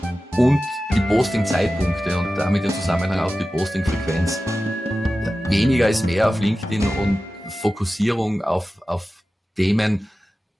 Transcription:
Already playing: hollow-body jazz guitar G3 A3 C4 F4
0.03 picked electric bass F2, flute G5, closed hi-hat
0.32 picked electric bass F2, flute A5, closed hi-hat
0.62 closed hi-hat
0.90 picked electric bass G2, hollow-body jazz guitar G3 A3 B3 D4, flute F5, kick, closed hi-hat
1.21 flute E5, closed hi-hat
1.36 picked electric bass G2
1.50 snare, closed hi-hat
1.65 picked electric bass E2
1.80 flute D5, kick, closed hi-hat
2.09 closed hi-hat
2.25 picked electric bass G2
2.39 closed hi-hat
2.69 flute E5, snare, closed hi-hat
2.84 picked electric bass E2
2.99 closed hi-hat
3.14 picked electric bass G2
3.28 flute D5, closed hi-hat
3.58 flute C#5, closed hi-hat
3.86 picked electric bass A2, hollow-body jazz guitar G3 B3 C#4 E4, kick, snare
4.07 snare
4.17 picked electric bass E2
4.27 snare
4.46 picked electric bass A2, snare
4.66 high tom
4.86 high tom
4.91 picked electric bass A2
5.05 picked electric bass A2, kick, high tom
5.25 mid tom
5.45 mid tom
5.50 picked electric bass E2
5.65 mid tom
5.84 mid tom
5.94 picked electric bass A2
6.04 mid tom
6.23 picked electric bass A2, floor tom
6.43 floor tom
6.63 floor tom
6.82 picked electric bass F1, hollow-body jazz guitar G3 A3 C4 F4, flute F5, kick, snare, crash

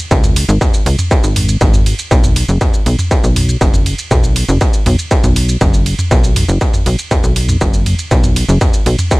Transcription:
0.11 analog synth bass C#2, kick, ride, shaker
0.24 mid tom, shaker
0.36 open hi-hat, ride
0.49 analog synth bass G#1, shaker
0.61 kick, mid tom, ride, shaker
0.74 shaker
0.86 analog synth bass C#2, open hi-hat, ride
0.99 mid tom, shaker
1.11 kick, ride, shaker
1.24 analog synth bass G#1, shaker
1.36 mid tom, open hi-hat, ride
1.49 shaker
1.61 analog synth bass G#1, kick, ride, shaker
1.74 mid tom, shaker
1.86 open hi-hat, ride
1.99 shaker
2.11 analog synth bass B1, kick, ride, shaker
2.24 mid tom, shaker
2.36 open hi-hat, ride
2.49 analog synth bass F#1, shaker
2.61 kick, mid tom, ride, shaker
2.74 shaker
2.86 analog synth bass B1, open hi-hat, ride
2.99 mid tom, shaker
3.11 kick, ride, shaker
3.24 analog synth bass B1, shaker
3.36 mid tom, open hi-hat, ride
3.49 shaker
3.61 analog synth bass F#1, kick, ride, shaker
3.74 mid tom, shaker
3.86 open hi-hat, ride
3.99 shaker
4.11 analog synth bass B1, kick, mid tom, ride, shaker
4.24 shaker
4.36 open hi-hat, ride
4.49 analog synth bass F#1, mid tom, shaker
4.61 kick, ride, shaker
4.74 shaker
4.86 analog synth bass B1, mid tom, open hi-hat, ride
4.99 shaker
5.11 kick, ride, shaker
5.24 analog synth bass B1, mid tom, shaker
5.36 open hi-hat, ride
5.49 shaker
5.61 analog synth bass F#1, kick, mid tom, ride, shaker
5.74 shaker
5.86 open hi-hat, ride
5.99 mid tom, shaker
6.11 analog synth bass B1, kick, ride, shaker
6.24 shaker
6.36 mid tom, open hi-hat, ride
6.49 analog synth bass F#1, shaker
6.61 kick, ride, shaker
6.74 mid tom, shaker
6.86 analog synth bass B1, open hi-hat, ride
6.99 shaker
7.11 kick, mid tom, ride, shaker
7.24 analog synth bass B1, shaker
7.36 open hi-hat, ride
7.49 mid tom, shaker
7.61 analog synth bass F#1, kick, ride, shaker
7.74 shaker
7.86 mid tom, open hi-hat, ride
7.99 shaker
8.11 analog synth bass B1, kick, ride, shaker
8.24 mid tom, shaker
8.36 open hi-hat, ride
8.49 analog synth bass F#1, shaker
8.61 kick, mid tom, ride, shaker
8.74 shaker
8.86 analog synth bass B1, open hi-hat, ride
8.99 mid tom, shaker
9.11 kick, ride, shaker

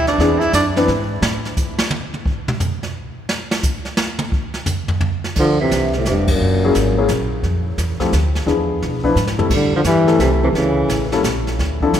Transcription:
Already playing: upright bass D2
0.07 tenor saxophone D4, snare
0.18 upright bass E2, grand piano E3 B3 C4 D4 G#4, brush sweep, snare
0.40 tenor saxophone E4, snare
0.53 upright bass F#2, tenor saxophone D4, snare, hi-hat pedal
0.76 grand piano E3 B3 C4 D4 B4, snare
0.88 upright bass G#2, snare
1.22 upright bass A2, snare
1.45 snare
1.57 kick, hi-hat pedal
1.79 snare
1.90 high tom
2.14 high tom
2.26 kick
2.48 mid tom
2.60 floor tom, hi-hat pedal
2.83 snare
3.29 snare
3.51 snare
3.63 kick, hi-hat pedal
3.85 snare
3.97 snare
4.19 high tom
4.32 kick
4.54 snare
4.66 floor tom, hi-hat pedal
4.88 floor tom
5.01 floor tom
5.24 snare
5.36 upright bass D2, trombone D3, tenor saxophone F3, brush sweep, kick, snare, crash
5.60 trombone C3, tenor saxophone E3
5.71 upright bass C2, snare, hi-hat pedal
5.93 tenor saxophone C3, snare
5.98 trombone A2
6.05 upright bass F1, trombone G2, tenor saxophone C3, snare, hi-hat pedal
6.28 tenor saxophone A#2, kick, ride
6.33 trombone F#2
6.40 upright bass F#1, brush sweep
6.64 grand piano F#3 A#3 C#4 E4 G#4
6.75 upright bass G#1, snare, hi-hat pedal
6.98 grand piano F#3 A#3 C#4 E4 G#4
7.08 upright bass A#1, snare, hi-hat pedal
7.43 upright bass F2, brush sweep, snare
7.78 upright bass E2, snare, hi-hat pedal
8.00 grand piano F3 A3 C4 E4 G4, kick, snare
8.13 upright bass D2, snare, hi-hat pedal
8.35 snare
8.46 upright bass E2, grand piano F3 B3 D4 E4 G#4, brush sweep, snare
8.82 upright bass B2, snare
9.04 grand piano F3 B3 D4 E4 B4, kick
9.16 upright bass G#2, snare, hi-hat pedal
9.27 snare
9.39 grand piano G3 A3 C4 E4 A4, floor tom
9.50 upright bass A2, tenor saxophone G3, brush sweep, kick, snare, crash
9.56 trombone D3
9.72 tenor saxophone F3, muted upright bass stroke
9.77 trombone D3
9.84 upright bass G2, trombone E3, tenor saxophone G3, snare, hi-hat pedal
10.08 grand piano G3 A3 C4 E4 A4, snare
10.18 upright bass C2, trombone C3, tenor saxophone E3, snare, hi-hat pedal
10.43 trombone C3, tenor saxophone E3
10.53 upright bass C#2, trombone C#3, tenor saxophone E3, brush sweep, snare
10.88 upright bass A1, snare, hi-hat pedal
11.12 grand piano G3 A#3 C#4 E4 A4, snare
11.23 upright bass A#1, snare, hi-hat pedal
11.47 snare
11.59 upright bass D2, brush sweep, snare
11.81 grand piano F3 C4 D4 E4 A4, kick
11.93 upright bass C2, snare, hi-hat pedal

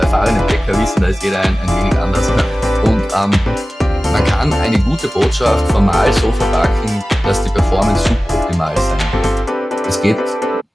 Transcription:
0.02 fm bass E1, grand piano D4 E4 F4 G#4, violin section E5 G#5 D6, kick, closed hi-hat
0.26 fm bass E1, grand piano D4 E4 F4 G#4, closed hi-hat, open hi-hat
0.39 fm bass E1, grand piano D4 E4 F4 B4, snare, closed hi-hat
0.49 kick, snare, clap, closed hi-hat
0.73 fm bass E1, grand piano D4 E4 F4 G#4, closed hi-hat, open hi-hat
0.86 closed hi-hat
0.97 kick, closed hi-hat
1.21 snare, closed hi-hat, open hi-hat
1.33 closed hi-hat
1.44 kick, clap, closed hi-hat
1.68 fm bass E1, grand piano D4 E4 F4 G#4, closed hi-hat, open hi-hat
1.81 snare, closed hi-hat
1.91 fm bass A1, grand piano C4 D4 G4 B4, violin section A4 G5 A5 B5, kick, closed hi-hat
2.15 fm bass A1, grand piano C4 D4 G4 B4, closed hi-hat, open hi-hat
2.28 fm bass A1, grand piano C4 D4 G4 B4, snare, closed hi-hat
2.39 kick, snare, clap, closed hi-hat
2.62 fm bass A1, grand piano C4 D4 G4 B4, closed hi-hat, open hi-hat
2.75 closed hi-hat
2.86 fm bass A1, grand piano C4 D4 G4 B4, kick, closed hi-hat
2.99 closed hi-hat
3.10 snare, closed hi-hat, open hi-hat
3.23 closed hi-hat
3.33 kick, snare, clap, closed hi-hat
3.46 fm bass A2, grand piano C4 D4 G4 B4, snare
3.57 violin section D5 C6 F6, closed hi-hat, open hi-hat
3.70 closed hi-hat
3.80 fm bass D2, grand piano C4 D4 F4 G4, kick, closed hi-hat
4.04 fm bass D2, grand piano C4 D4 F4 A4, closed hi-hat, open hi-hat
4.17 fm bass D2, grand piano C4 D4 F4 B4, snare, closed hi-hat
4.28 kick, snare, clap, closed hi-hat
4.51 fm bass D2, grand piano C4 D4 F4 A4, closed hi-hat, open hi-hat
4.64 closed hi-hat
4.75 kick, closed hi-hat
4.99 snare, closed hi-hat, open hi-hat
5.12 closed hi-hat
5.22 kick, snare, clap, closed hi-hat
5.35 snare
5.46 fm bass D2, grand piano C4 D4 F4 A4, closed hi-hat, open hi-hat
5.59 snare, closed hi-hat
5.69 fm bass G1, grand piano B3 F4 G4 A4, violin section G4 F5 A5 B5, kick, closed hi-hat
5.93 fm bass G1, grand piano B3 F4 G4 A4, closed hi-hat, open hi-hat
6.06 fm bass G1, grand piano B3 F4 G4 A4, snare, closed hi-hat
6.17 kick, snare, clap, closed hi-hat
6.40 fm bass G1, grand piano B3 F4 G4 A4, snare, closed hi-hat, open hi-hat
6.53 snare, closed hi-hat
6.64 fm bass G1, grand piano B3 F4 G4 A4, kick, closed hi-hat
6.77 closed hi-hat
6.87 snare, closed hi-hat, open hi-hat
7.00 closed hi-hat
7.11 kick, snare, clap, closed hi-hat
7.24 fm bass G1, grand piano B3 F4 G4 A4, snare
7.35 closed hi-hat, open hi-hat
7.48 closed hi-hat
7.58 fm bass E1, grand piano D4 E4 F4 G#4, violin section D5 E5 G#5, kick, closed hi-hat
7.82 fm bass E1, grand piano D4 E4 F4 G#4, closed hi-hat, open hi-hat
7.95 fm bass E1, grand piano D4 E4 F4 B4, snare, closed hi-hat
8.05 kick, snare, clap, closed hi-hat
8.29 fm bass E1, grand piano D4 E4 F4 G#4, closed hi-hat, open hi-hat
8.42 closed hi-hat
8.53 violin section G4 F5 A5 C6, closed hi-hat
8.76 fm bass G1, grand piano C4 F4 G4 C5, snare, closed hi-hat, open hi-hat
8.89 closed hi-hat
9.00 snare, clap, closed hi-hat
9.13 fm bass G1, grand piano C4 F4 G4 A4, snare
9.24 fm bass G1, grand piano C4 F4 G4 A4, closed hi-hat, open hi-hat
9.37 snare, closed hi-hat
9.47 grand piano C4 D4 G4 A4 B4, ambient pad A4, violin section A4 E5 G5 A5 B5 D6, closed hi-hat
9.53 ambient pad E6
9.71 grand piano C4 D4 G4 A4 B4, closed hi-hat
9.78 closed hi-hat
9.84 grand piano C4 D4 G4 A4 B4, closed hi-hat
9.95 closed hi-hat
10.18 grand piano C4 D4 G4 A4 B4
10.31 closed hi-hat
10.42 grand piano C4 D4 G4 A4 B4, closed hi-hat

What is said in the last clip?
Erfahrene Bäcker wissen, da ist jeder ein, ein wenig anders. Ja. Und ähm, man kann eine gute Botschaft formal so verpacken, dass die Performance suboptimal sein wird. Es geht,